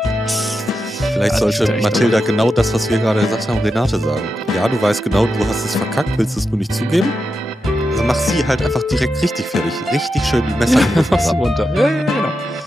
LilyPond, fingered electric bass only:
\new Staff \with { instrumentName = "Fingered electric bass" } { \clef bass \time 4/4 \key a \minor \tempo 4 = 95 a,4. c8 a,8 a,4. | a,8 a,4 a,16 r16 a,8 r4. | a,4. c8 a,8 a,4. | d,8 d,4 d,16 r16 d,8 r4. |
d,4. f,8 d,8 d4. | }